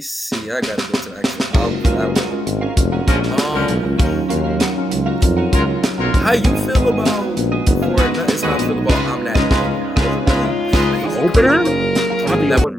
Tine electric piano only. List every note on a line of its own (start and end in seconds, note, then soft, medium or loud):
1.54 1.82 G#3 medium
1.54 1.82 C#4 medium
1.54 1.82 F4 medium
1.54 1.82 F#4 medium
1.54 1.82 A#4 medium
1.85 2.26 G#3 medium
1.85 2.26 C#4 medium
1.85 2.26 F4 medium
1.85 2.27 F#4 medium
1.85 2.27 A#4 medium
2.31 2.72 G#3 medium
2.31 2.72 C#4 medium
2.31 2.72 F4 medium
2.31 2.72 F#4 medium
2.31 2.72 A#4 medium
2.77 3.04 G#3 medium
2.77 3.04 C#4 medium
2.77 3.05 F4 medium
2.77 3.05 F#4 medium
2.77 3.05 A#4 medium
3.07 3.49 G#3 medium
3.07 3.49 C#4 medium
3.07 3.49 F4 medium
3.07 3.49 F#4 medium
3.07 3.49 A#4 medium
3.54 3.95 F#3 medium
3.54 3.95 G#3 medium
3.54 3.95 C#4 medium
3.54 3.95 F4 medium
3.54 3.95 A#4 medium
3.99 4.27 F#3 medium
3.99 4.27 C#4 medium
3.99 4.27 D#4 medium
3.99 4.27 F4 medium
3.99 4.27 A#4 medium
4.30 4.71 F#3 medium
4.30 4.71 C#4 medium
4.30 4.72 D#4 medium
4.30 4.72 F4 medium
4.30 4.72 A#4 medium
4.77 5.18 F#3 medium
4.77 5.18 C#4 medium
4.77 5.18 D#4 medium
4.77 5.18 F4 medium
4.77 5.18 A#4 medium
5.22 5.50 F#3 medium
5.22 5.50 C#4 medium
5.22 5.50 D#4 medium
5.22 5.50 F4 medium
5.22 5.50 A#4 medium
5.52 5.94 F#3 medium
5.52 5.94 C#4 medium
5.52 5.94 D#4 medium
5.52 5.94 F4 medium
5.52 5.94 A#4 medium
5.98 6.40 F#3 medium
5.98 6.40 C#4 medium
5.98 6.40 D#4 medium
5.98 6.40 F4 medium
5.98 6.40 A#4 medium
6.44 6.72 G#3 medium
6.44 6.72 B3 medium
6.44 6.72 D#4 medium
6.44 6.72 F#4 medium
6.44 6.72 B4 medium
6.75 7.17 G#3 medium
6.75 7.17 B3 medium
6.75 7.17 D#4 medium
6.75 7.17 F#4 medium
6.75 7.17 B4 medium
7.20 7.62 G#3 medium
7.20 7.62 B3 medium
7.20 7.62 D#4 medium
7.20 7.63 F#4 medium
7.20 7.63 B4 medium
7.67 7.94 G#3 medium
7.67 7.94 B3 medium
7.67 7.95 D#4 medium
7.67 7.95 F#4 medium
7.67 7.95 B4 medium
7.97 8.39 G#3 medium
7.97 8.39 B3 medium
7.97 8.39 D#4 medium
7.97 8.39 F#4 medium
7.97 8.39 B4 medium
8.43 8.84 G#3 medium
8.43 8.84 B3 medium
8.43 8.85 D#4 medium
8.43 8.85 F#4 medium
8.43 8.85 B4 medium
8.88 9.10 G#3 medium
8.88 9.10 C#4 medium
8.88 9.10 D#4 medium
8.88 9.10 F4 medium
8.88 9.11 B4 medium
9.35 9.48 G#3 loud
9.35 9.48 C#4 loud
9.35 9.49 D#4 loud
9.35 9.49 F4 medium
9.35 9.49 B4 medium
9.50 9.71 G#3 medium
9.50 9.72 C#4 medium
9.50 9.72 D#4 medium
9.50 9.72 F4 medium
9.50 9.72 B4 medium
9.96 10.17 G#3 medium
9.96 10.18 C#4 medium
9.96 10.18 D#4 medium
9.96 10.18 F4 medium
9.96 10.18 C#5 medium
10.26 10.48 G#3 medium
10.26 10.48 C#4 medium
10.26 10.48 D#4 medium
10.26 10.48 F4 medium
10.26 10.49 C#5 medium
10.73 10.94 G#3 medium
10.73 10.94 C#4 loud
10.73 10.94 D#4 medium
10.73 10.94 F4 medium
10.73 10.95 B4 loud
11.34 11.76 F#3 medium
11.34 11.76 A#3 medium
11.34 11.76 C#4 medium
11.34 11.76 F4 medium
11.34 11.76 G#4 medium
11.80 12.22 F#3 medium
11.80 12.22 A#3 medium
11.80 12.22 C#4 medium
11.80 12.23 F4 medium
11.80 12.23 G#4 medium
12.27 12.64 F#3 medium
12.27 12.64 A#3 medium
12.27 12.64 C#4 medium
12.27 12.64 F4 medium
12.27 12.34 G#4 medium
12.35 12.64 A#4 medium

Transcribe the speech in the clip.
see. I gotta go to the actual album for that one. Um, how you feel about for a nut is how I feel about I'm that nigga. I wasn't really crazy. The opener? crazy. Oh, not the That opener.